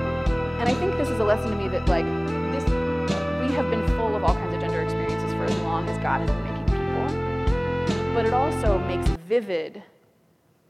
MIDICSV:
0, 0, Header, 1, 6, 480
1, 0, Start_track
1, 0, Tempo, 798935
1, 1126, Time_signature, 6, 3, 24, 8
1, 5503, End_track
2, 0, Start_track
2, 0, Title_t, "String section"
2, 0, Program_c, 0, 48
2, 0, Note_on_c, 0, 69, 72
2, 0, Note_on_c, 0, 79, 64
2, 0, Note_on_c, 0, 83, 61
2, 0, Note_on_c, 0, 88, 78
2, 1099, Note_off_c, 0, 69, 0
2, 1107, Note_off_c, 0, 79, 0
2, 1118, Note_on_c, 0, 79, 63
2, 1119, Note_on_c, 0, 74, 63
2, 2544, Note_off_c, 0, 83, 0
2, 2555, Note_off_c, 0, 74, 0
2, 2555, Note_off_c, 0, 79, 0
2, 2565, Note_on_c, 0, 72, 72
2, 2565, Note_on_c, 0, 83, 67
2, 2567, Note_on_c, 0, 81, 69
2, 3993, Note_off_c, 0, 72, 0
2, 3993, Note_off_c, 0, 83, 0
2, 4010, Note_on_c, 0, 69, 72
2, 4010, Note_on_c, 0, 77, 72
2, 5416, Note_off_c, 0, 81, 0
2, 5416, Note_off_c, 0, 88, 0
2, 5428, Note_off_c, 0, 77, 0
2, 5438, Note_on_c, 0, 79, 67
2, 5439, Note_on_c, 0, 83, 71
2, 5444, Note_on_c, 0, 88, 83
2, 5503, Note_off_c, 0, 69, 0
2, 5503, Note_off_c, 0, 79, 0
2, 5503, Note_off_c, 0, 83, 0
2, 5503, Note_off_c, 0, 88, 0
2, 5503, End_track
3, 0, Start_track
3, 0, Title_t, "Flugelhorn"
3, 0, Program_c, 1, 56
3, 0, Note_on_c, 1, 72, 87
3, 170, Note_off_c, 1, 72, 0
3, 174, Note_on_c, 1, 71, 81
3, 392, Note_off_c, 1, 71, 0
3, 406, Note_on_c, 1, 71, 83
3, 923, Note_off_c, 1, 71, 0
3, 1130, Note_on_c, 1, 67, 92
3, 1381, Note_on_c, 1, 69, 89
3, 1390, Note_off_c, 1, 67, 0
3, 1616, Note_off_c, 1, 69, 0
3, 1625, Note_on_c, 1, 71, 87
3, 1842, Note_off_c, 1, 71, 0
3, 1863, Note_on_c, 1, 74, 92
3, 2103, Note_on_c, 1, 71, 95
3, 2112, Note_off_c, 1, 74, 0
3, 2332, Note_off_c, 1, 71, 0
3, 2336, Note_on_c, 1, 71, 89
3, 2581, Note_on_c, 1, 69, 93
3, 2590, Note_off_c, 1, 71, 0
3, 3776, Note_off_c, 1, 69, 0
3, 4030, Note_on_c, 1, 67, 99
3, 4274, Note_on_c, 1, 69, 99
3, 4283, Note_off_c, 1, 67, 0
3, 4517, Note_on_c, 1, 71, 107
3, 4526, Note_off_c, 1, 69, 0
3, 4743, Note_on_c, 1, 69, 107
3, 4753, Note_off_c, 1, 71, 0
3, 5217, Note_on_c, 1, 65, 88
3, 5226, Note_off_c, 1, 69, 0
3, 5448, Note_off_c, 1, 65, 0
3, 5452, Note_on_c, 1, 67, 100
3, 5503, Note_off_c, 1, 67, 0
3, 5503, End_track
4, 0, Start_track
4, 0, Title_t, "Upright piano"
4, 0, Program_c, 2, 0
4, 0, Control_c, 2, 64, 127
4, 0, Note_on_c, 2, 47, 52
4, 0, Note_on_c, 2, 52, 67
4, 0, Note_on_c, 2, 64, 51
4, 31, Note_on_c, 2, 67, 52
4, 144, Note_off_c, 2, 64, 0
4, 153, Note_on_c, 2, 64, 51
4, 273, Note_on_c, 2, 59, 43
4, 377, Note_off_c, 2, 52, 0
4, 386, Note_on_c, 2, 52, 61
4, 501, Note_off_c, 2, 59, 0
4, 510, Note_on_c, 2, 59, 44
4, 625, Note_off_c, 2, 64, 0
4, 635, Note_on_c, 2, 64, 49
4, 738, Note_off_c, 2, 47, 0
4, 744, Note_off_c, 2, 67, 0
4, 753, Note_on_c, 2, 67, 50
4, 865, Note_off_c, 2, 64, 0
4, 874, Note_on_c, 2, 64, 47
4, 980, Note_off_c, 2, 59, 0
4, 989, Note_on_c, 2, 59, 46
4, 1097, Note_off_c, 2, 52, 0
4, 1110, Note_off_c, 2, 67, 0
4, 1114, Note_off_c, 2, 59, 0
4, 1114, Note_off_c, 2, 64, 0
4, 1118, Note_on_c, 2, 52, 63
4, 1133, Control_c, 2, 64, 0
4, 1237, Note_on_c, 2, 59, 47
4, 1249, Control_c, 2, 64, 127
4, 1357, Note_on_c, 2, 62, 46
4, 1466, Note_off_c, 2, 52, 0
4, 1475, Note_on_c, 2, 52, 50
4, 1589, Note_off_c, 2, 59, 0
4, 1598, Note_on_c, 2, 59, 50
4, 1715, Note_off_c, 2, 62, 0
4, 1724, Note_on_c, 2, 62, 45
4, 1837, Note_off_c, 2, 59, 0
4, 1846, Note_on_c, 2, 59, 63
4, 1957, Note_off_c, 2, 62, 0
4, 1966, Note_on_c, 2, 62, 46
4, 2079, Note_off_c, 2, 59, 0
4, 2088, Note_on_c, 2, 59, 51
4, 2200, Note_off_c, 2, 52, 0
4, 2209, Note_on_c, 2, 52, 53
4, 2325, Note_off_c, 2, 59, 0
4, 2334, Note_on_c, 2, 59, 50
4, 2439, Note_off_c, 2, 62, 0
4, 2448, Note_on_c, 2, 62, 51
4, 2560, Note_off_c, 2, 52, 0
4, 2566, Note_off_c, 2, 59, 0
4, 2567, Note_off_c, 2, 62, 0
4, 2571, Note_on_c, 2, 57, 69
4, 2582, Control_c, 2, 64, 0
4, 2672, Control_c, 2, 64, 127
4, 2685, Note_on_c, 2, 64, 54
4, 2797, Note_off_c, 2, 57, 0
4, 2806, Note_on_c, 2, 57, 49
4, 2915, Note_off_c, 2, 64, 0
4, 2924, Note_on_c, 2, 64, 57
4, 3036, Note_off_c, 2, 57, 0
4, 3045, Note_on_c, 2, 57, 55
4, 3159, Note_off_c, 2, 64, 0
4, 3168, Note_on_c, 2, 64, 47
4, 3276, Note_off_c, 2, 57, 0
4, 3285, Note_on_c, 2, 57, 61
4, 3401, Note_off_c, 2, 64, 0
4, 3411, Note_on_c, 2, 64, 50
4, 3518, Note_off_c, 2, 57, 0
4, 3526, Note_on_c, 2, 76, 70
4, 3527, Note_on_c, 2, 57, 57
4, 3643, Note_off_c, 2, 64, 0
4, 3652, Note_on_c, 2, 64, 57
4, 3752, Note_off_c, 2, 76, 0
4, 3761, Note_off_c, 2, 57, 0
4, 3770, Note_on_c, 2, 57, 51
4, 3771, Note_on_c, 2, 74, 63
4, 3886, Note_off_c, 2, 64, 0
4, 3895, Note_on_c, 2, 64, 51
4, 3994, Note_off_c, 2, 74, 0
4, 4003, Note_off_c, 2, 57, 0
4, 4010, Note_off_c, 2, 64, 0
4, 4010, Note_on_c, 2, 53, 66
4, 4018, Control_c, 2, 64, 0
4, 4116, Control_c, 2, 64, 127
4, 4129, Note_on_c, 2, 60, 56
4, 4236, Note_off_c, 2, 53, 0
4, 4245, Note_on_c, 2, 53, 53
4, 4354, Note_off_c, 2, 60, 0
4, 4363, Note_on_c, 2, 60, 53
4, 4472, Note_off_c, 2, 53, 0
4, 4481, Note_on_c, 2, 53, 55
4, 4597, Note_off_c, 2, 60, 0
4, 4606, Note_on_c, 2, 60, 46
4, 4717, Note_off_c, 2, 53, 0
4, 4726, Note_on_c, 2, 53, 68
4, 4838, Note_off_c, 2, 60, 0
4, 4847, Note_on_c, 2, 60, 54
4, 4962, Note_off_c, 2, 53, 0
4, 4971, Note_on_c, 2, 53, 55
4, 5082, Note_off_c, 2, 60, 0
4, 5091, Note_on_c, 2, 60, 57
4, 5203, Note_off_c, 2, 53, 0
4, 5212, Note_on_c, 2, 53, 53
4, 5320, Note_off_c, 2, 60, 0
4, 5329, Note_on_c, 2, 60, 50
4, 5440, Note_off_c, 2, 53, 0
4, 5442, Note_off_c, 2, 60, 0
4, 5442, Note_on_c, 2, 52, 64
4, 5452, Control_c, 2, 64, 0
4, 5503, Note_off_c, 2, 52, 0
4, 5503, End_track
5, 0, Start_track
5, 0, Title_t, "Fingered electric bass"
5, 0, Program_c, 3, 33
5, 0, Note_on_c, 3, 28, 95
5, 135, Note_off_c, 3, 28, 0
5, 160, Note_on_c, 3, 28, 89
5, 1102, Note_off_c, 3, 28, 0
5, 1127, Note_on_c, 3, 40, 91
5, 1586, Note_off_c, 3, 40, 0
5, 1606, Note_on_c, 3, 40, 85
5, 2547, Note_off_c, 3, 40, 0
5, 2570, Note_on_c, 3, 33, 96
5, 3028, Note_off_c, 3, 33, 0
5, 3054, Note_on_c, 3, 33, 90
5, 3988, Note_off_c, 3, 33, 0
5, 4011, Note_on_c, 3, 29, 93
5, 4465, Note_off_c, 3, 29, 0
5, 4490, Note_on_c, 3, 29, 91
5, 5419, Note_off_c, 3, 29, 0
5, 5448, Note_on_c, 3, 28, 106
5, 5503, Note_off_c, 3, 28, 0
5, 5503, End_track
6, 0, Start_track
6, 0, Title_t, "Drums"
6, 156, Note_on_c, 9, 42, 52
6, 158, Note_on_c, 9, 36, 75
6, 216, Note_off_c, 9, 42, 0
6, 218, Note_off_c, 9, 36, 0
6, 394, Note_on_c, 9, 42, 81
6, 405, Note_on_c, 9, 38, 100
6, 454, Note_off_c, 9, 42, 0
6, 465, Note_off_c, 9, 38, 0
6, 633, Note_on_c, 9, 42, 47
6, 693, Note_off_c, 9, 42, 0
6, 877, Note_on_c, 9, 42, 38
6, 938, Note_off_c, 9, 42, 0
6, 1121, Note_on_c, 9, 42, 81
6, 1124, Note_on_c, 9, 36, 100
6, 1181, Note_off_c, 9, 42, 0
6, 1184, Note_off_c, 9, 36, 0
6, 1366, Note_on_c, 9, 42, 43
6, 1426, Note_off_c, 9, 42, 0
6, 1606, Note_on_c, 9, 42, 54
6, 1607, Note_on_c, 9, 36, 83
6, 1666, Note_off_c, 9, 42, 0
6, 1667, Note_off_c, 9, 36, 0
6, 1848, Note_on_c, 9, 42, 82
6, 1859, Note_on_c, 9, 38, 100
6, 1908, Note_off_c, 9, 42, 0
6, 1919, Note_off_c, 9, 38, 0
6, 2088, Note_on_c, 9, 42, 44
6, 2102, Note_on_c, 9, 38, 29
6, 2148, Note_off_c, 9, 42, 0
6, 2162, Note_off_c, 9, 38, 0
6, 2327, Note_on_c, 9, 42, 41
6, 2331, Note_on_c, 9, 36, 81
6, 2387, Note_off_c, 9, 42, 0
6, 2391, Note_off_c, 9, 36, 0
6, 2570, Note_on_c, 9, 42, 82
6, 2572, Note_on_c, 9, 36, 97
6, 2630, Note_off_c, 9, 42, 0
6, 2632, Note_off_c, 9, 36, 0
6, 2816, Note_on_c, 9, 42, 45
6, 2876, Note_off_c, 9, 42, 0
6, 3057, Note_on_c, 9, 42, 53
6, 3117, Note_off_c, 9, 42, 0
6, 3291, Note_on_c, 9, 42, 78
6, 3302, Note_on_c, 9, 38, 102
6, 3351, Note_off_c, 9, 42, 0
6, 3362, Note_off_c, 9, 38, 0
6, 3528, Note_on_c, 9, 42, 42
6, 3588, Note_off_c, 9, 42, 0
6, 3769, Note_on_c, 9, 42, 42
6, 3771, Note_on_c, 9, 36, 74
6, 3829, Note_off_c, 9, 42, 0
6, 3831, Note_off_c, 9, 36, 0
6, 4010, Note_on_c, 9, 42, 84
6, 4011, Note_on_c, 9, 36, 108
6, 4070, Note_off_c, 9, 42, 0
6, 4071, Note_off_c, 9, 36, 0
6, 4255, Note_on_c, 9, 42, 48
6, 4315, Note_off_c, 9, 42, 0
6, 4489, Note_on_c, 9, 36, 85
6, 4490, Note_on_c, 9, 42, 53
6, 4549, Note_off_c, 9, 36, 0
6, 4550, Note_off_c, 9, 42, 0
6, 4727, Note_on_c, 9, 42, 86
6, 4738, Note_on_c, 9, 38, 98
6, 4787, Note_off_c, 9, 42, 0
6, 4798, Note_off_c, 9, 38, 0
6, 4960, Note_on_c, 9, 42, 46
6, 5021, Note_off_c, 9, 42, 0
6, 5202, Note_on_c, 9, 42, 41
6, 5205, Note_on_c, 9, 36, 77
6, 5262, Note_off_c, 9, 42, 0
6, 5265, Note_off_c, 9, 36, 0
6, 5443, Note_on_c, 9, 42, 82
6, 5445, Note_on_c, 9, 36, 107
6, 5503, Note_off_c, 9, 36, 0
6, 5503, Note_off_c, 9, 42, 0
6, 5503, End_track
0, 0, End_of_file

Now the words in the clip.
and I think this is a lesson to me that, like, this, we have been full of all kinds of gender experiences for as long as God has been making people. But it also makes vivid